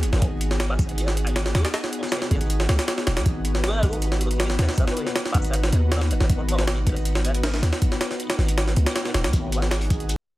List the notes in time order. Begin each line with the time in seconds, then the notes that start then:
Already playing: B3 D#4 F#4 G#4
0.03 F#1, closed hi-hat
0.13 G#1, snare
0.22 G#1, kick, closed hi-hat
0.41 closed hi-hat
0.51 snare
0.60 snare, closed hi-hat
0.79 G#1, kick, closed hi-hat
0.89 closed hi-hat
0.98 closed hi-hat
1.08 snare
1.17 closed hi-hat
1.27 closed hi-hat
1.36 snare, closed hi-hat
1.46 snare
1.55 D#2, snare, closed hi-hat
1.65 snare, closed hi-hat
1.74 snare, closed hi-hat
1.84 snare
1.93 closed hi-hat
2.03 snare
2.12 snare, closed hi-hat
2.22 snare
2.31 G#1, kick, closed hi-hat
2.41 closed hi-hat
2.50 closed hi-hat
2.60 snare
2.69 C#2, snare, closed hi-hat
2.79 snare, closed hi-hat
2.88 snare, closed hi-hat
2.98 snare
3.07 D#1, snare, closed hi-hat
3.17 D#2, snare, closed hi-hat
3.26 G#1 B4, kick, closed hi-hat
3.45 closed hi-hat
3.55 snare
3.64 snare, closed hi-hat
3.83 G#1, kick, closed hi-hat
3.93 closed hi-hat
4.02 closed hi-hat
4.12 snare
4.21 closed hi-hat
4.31 closed hi-hat
4.40 snare, closed hi-hat
4.50 snare
4.59 D#2, snare, closed hi-hat
4.69 snare
4.78 kick, closed hi-hat
4.88 snare
4.97 closed hi-hat
5.07 snare
5.16 snare, closed hi-hat
5.26 snare
5.34 G#1, kick, closed hi-hat
5.45 closed hi-hat
5.54 closed hi-hat
5.64 snare
5.72 D#2, closed hi-hat
5.92 snare, closed hi-hat
6.01 snare
6.11 F#1, closed hi-hat
6.20 G#1, snare
6.29 G#1, kick, closed hi-hat
6.49 closed hi-hat
6.59 snare
6.67 snare, closed hi-hat
6.87 G#1, kick, closed hi-hat
6.96 closed hi-hat
7.05 closed hi-hat
7.15 snare
7.25 closed hi-hat
7.35 closed hi-hat
7.43 snare, closed hi-hat
7.54 snare
7.63 D#2, snare, closed hi-hat
7.73 snare
7.82 kick, closed hi-hat
7.92 snare
8.01 snare, closed hi-hat
8.11 snare
8.20 closed hi-hat
8.30 snare, closed hi-hat
8.38 G#1, snare
8.48 closed hi-hat
8.58 snare, closed hi-hat
8.67 snare
8.76 C#2, closed hi-hat
8.86 snare, closed hi-hat
8.96 snare, closed hi-hat
9.05 snare
9.14 D#1, snare, closed hi-hat
9.24 D#2, snare, closed hi-hat
9.33 G#1 G#4, kick, closed hi-hat, shaker
9.52 closed hi-hat, shaker
9.62 snare
9.71 snare, closed hi-hat, shaker
9.81 closed hi-hat
9.90 G#1, kick, closed hi-hat, shaker
10.00 closed hi-hat
10.09 closed hi-hat, shaker